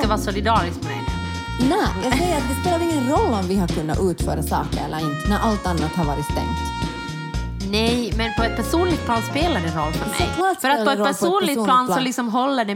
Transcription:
<<
  \new Staff \with { instrumentName = "Harmonica" } { \time 4/4 \key bes \minor \tempo 4 = 115 r4. aes'16 bes'4. des''16 bes'8 | aes'8 bes'2 r4. | r4. ees''4 des''8 bes'8 bes'8~ | bes'2~ bes'8 r8 \tuplet 3/2 { r4 aes''8 } |
\tuplet 3/2 { f''8 des''8 bes'8 des''8 bes'8 f'8 ees'8 f'8 ees'8 } des'4 | }
  \new Staff \with { instrumentName = "Reed electric piano" } { \time 4/4 \key bes \minor <aes c' des' f'>1 | <aes c' des' f'>1 | <ges bes des' f'>1 | <ges bes des' f'>1 |
<aes des' f' c''>1 | }
  \new Staff \with { instrumentName = "Clean electric guitar" } { \clef bass \time 4/4 \key bes \minor r1 | r1 | r1 | r1 |
<bes, f aes des'>16 r8. <bes, f aes des'>16 r8 <f aes des'>16 r4 <bes, f aes des'>16 r16 <bes, f aes des'>16 r16 | }
  \new Staff \with { instrumentName = "Fingered electric bass" } { \clef bass \time 4/4 \key bes \minor bes,,8. f,8. bes,8 f,8. bes,,8 r16 f,16 r16 | bes,,8. f,8. bes,8 f,8. bes,,8 r16 f,16 r16 | ees,8. bes,,8. ees8 bes,,8. ees,8 r16 bes,,16 r16 | ees,8. bes,,8. ees8 bes,,8. ees,8 r16 bes,,16 r16 |
bes,,8. f,8. bes,8 f,8. bes,,8 r16 f,16 r16 | }
  \new DrumStaff \with { instrumentName = "Drums" } \drummode { \time 4/4 <hh bd>8 hh8 <hh bd sn tamb>8 hh8 <hh bd>16 sn16 hh8 <hh sn tamb>8 <hh bd>8 | <hh bd>8 hh8 <hh sn tamb>8 hh8 <hh bd>16 sn16 hh8 <hh sn tamb>8 <hh bd>8 | <hh bd>8 hh16 sn16 <hh bd sn tamb>8 hh8 <hh bd>16 sn16 hh8 <hh sn tamb>8 <hh bd>8 | <hh bd>8 hh8 <hh bd sn tamb>8 hh8 <hh bd>8 hh8 <hh sn tamb>8 <hh bd>8 |
<hh bd>8 hh8 <hh bd sn tamb>8 hh8 <hh bd>16 sn16 hh8 <hh sn tamb>8 <hh bd>8 | }
>>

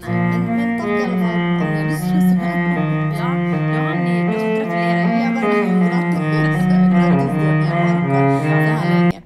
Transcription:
\new Staff \with { instrumentName = "Cello" } { \clef bass \time 3/4 \key f \phrygian \tempo 4 = 79 <bes, f>8 bes8 aes16 ges16 f8 ees8 ges8 | f8 ees8 f8 ees8 f8 a8 | f8 bes8 aes16 ges16 f8 ees8 ges8 | f16 des16 ees8 f8 des8 ees8 f8 | }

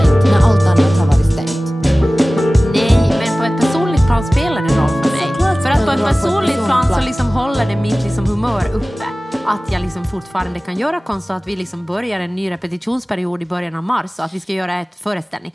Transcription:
<<
  \new Staff \with { instrumentName = "Muted trumpet" } { \time 4/4 \key g \lydian \tempo 4 = 84 d''4. r2 r8 | r8 a'8 g'8 a'8 b'8 cis''4 d''8 | e''2. r4 | r8 a'4 g'2 bes'8~ |
bes'2.~ bes'8 r8 | }
  \new Staff \with { instrumentName = "Felt piano" } { \time 4/4 \key g \lydian <bes g' a'>2~ <bes g' a'>8 r16 <bes g' a'>8 <bes g' a'>8. | <a cis' e'>2~ <a cis' e'>8 <cis a e'>4. | <a cis' e'>2~ <a cis' e'>8 <a cis' e'>4. | <bes g' a'>2~ <bes g' a'>8 <bes g' bes'>4. |
<bes g' bes'>2~ <bes g' bes'>8 <bes g' bes'>4. | }
  \new Staff \with { instrumentName = "Ambient pad" } { \time 4/4 \key g \lydian <e e'>1 | <e e'>1~ | <e e'>1~ | <e e'>1~ |
<e e'>1 | }
  \new Staff \with { instrumentName = "Upright bass" } { \clef bass \time 4/4 \key g \lydian g,4. g,,8 r8 cis,8 r4 | fis,,8 r4 fis,,8 r8 cis,8 r8 fis,8~ | fis,4. fis,,8 fis,,8 a,,8 b,,8 a,,8 | g,,8 r4 g,,8 r8 d,8 r8 g,8~ |
g,4. g,,8 g,,8 g,8 g,4 | }
  \new DrumStaff \with { instrumentName = "Drums" } \drummode { \time 4/4 <hh bd>16 sn16 <hh bd>16 hh16 <hho sn>16 hh16 <hh bd>16 hh16 hh8 <hh sn>8 <hh sn>16 hh16 <hh bd>16 sn16 | <hh bd>16 sn16 hh8 <hh sn>8 <hh bd>8 <hh bd>8 <hh sn>16 hh16 <hh sn>8 hh8 | <hh bd>16 sn16 <hh bd>16 hh16 <hho sn>16 hh16 <hh bd>16 hh16 hh8 <hh sn>8 <hh sn>16 hh16 <hh bd>16 sn16 | <hh bd>16 sn16 hh8 <hh sn>8 <hh bd>8 <hh bd>8 <hh sn>16 hh16 <hh sn>8 hh8 |
<hh bd>16 sn8. <hho sn>16 hh16 <hho sn>16 hh16 <hh bd>16 <hho sn>16 hh16 <hh bd>16 <hho sn>16 hh16 <hh bd>16 sn16 | }
>>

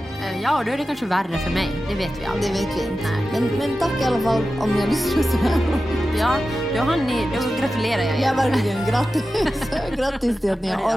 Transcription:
<<
  \new Staff \with { instrumentName = "Violin section" } { \time 3/4 \key aes \major \tempo 4 = 146 g''4 \tuplet 3/2 { aes''16 bes''16 aes''4~ } aes''8 r8 | \key ees \major ees''8 bes'8. d''16 c''8 bes'8 aes'8 | bes'16 c''16 bes'8 aes'8 g'8 bes'16 aes'16 g'8 | c''16 ees''16 c''16 ees''16 c''16 ees''16 c''16 ees''16 c''16 ees''16 c''16 ees''16 |
c''16 ees''16 c''16 ees''16 c''16 ees''16 c''16 ees''16 c''16 ees''16 c''16 ees''16 | \key aes \major des''16 ees''16 des''16 ees''16 des''16 ees''16 des''16 ees''16 des''16 ees''16 des''16 ees''16 | c''16 ees''16 c''16 ees''16 c''16 ees''16 c''16 ees''16 c''16 ees''16 c''16 ees''16 | ees''16 f''16 ees''16 f''16 ees''16 f''16 ees''16 f''16 bes''16 des'''16 bes''16 des'''16 | }
  \new Staff \with { instrumentName = "Viola section" } { \time 3/4 \key aes \major <ees c'>4 <ees c'>4. r8 | \key ees \major ees''8 bes'8. d''16 c''8 bes'8 aes'8 | bes'16 c''16 bes'8 aes'8 g'8 bes'16 aes'16 g'8 | c''8 g'8. bes'16 aes'8 g'8 f'8 |
g'16 aes'16 g'8 f'8 ees'8 g'16 f'16 ees'8 | \key aes \major ees''8 bes'8. ees''16 des''8 c''8 bes'8 | c''16 des''16 c''8 bes'8 aes'8 c''16 bes'16 aes'8 | f''8 c''8. ees''16 des''8 c''8 bes'8 | }
  \new Staff \with { instrumentName = "Cello section" } { \time 3/4 \key aes \major c'4 ees'16 aes'8 f'4 ees'16 | \key ees \major c'4 bes4 g'4 | ees'4 ees'4 d'4~ | d'4 c'4 ees'4 |
c'2 ees'4 | \key aes \major ees'4 des'2 | c'4 ees'2 | f'4 g'4 f'4 | }
  \new Staff \with { instrumentName = "Violin section" } { \time 3/4 \key aes \major g'4 aes'4. r8 | \key ees \major g'8 d'8. f'16 ees'8 ees'8 c'8 | ees'16 ees'16 d'8 c'8 bes8 ees'16 c'16 bes8 | ees'8 bes8. d'16 c'8 c'8 aes8 |
c'16 c'16 bes8 aes8 g8 c'16 aes16 g8 | \key aes \major g'8 des'8. g'16 f'8 ees'8 des'8 | ees'16 f'16 ees'8 des'8 c'8 ees'16 des'16 c'8 | a'8 ees'8. g'16 f'8 ees'8 des'8 | }
  \new Staff \with { instrumentName = "Double bass section" } { \clef bass \time 3/4 \key aes \major aes,,2~ aes,,8 r8 | \key ees \major ees,8 bes,,8. d,16 c,8 bes,,8 aes,,8 | bes,,16 c,16 bes,,8 aes,,8 g,,8 bes,,16 aes,,16 g,,8 | c,4 c,4 c,4 |
ees,4 ees,4 ees,4 | \key aes \major bes,,4 bes,,4 bes,,4 | aes,,4 aes,,4 aes,,4 | a,,4 a,,4 bes,,4 | }
>>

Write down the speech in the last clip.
Eh, ja, då är det kanske värre för mig. Det vet vi aldrig. Det vet vi inte. Nej. Men, men tack i alla fall om ni har lyssnat så här långt. Ja, då, har ni, då gratulerar jag er. Ja, verkligen. Grattis, grattis till att ni har Ja.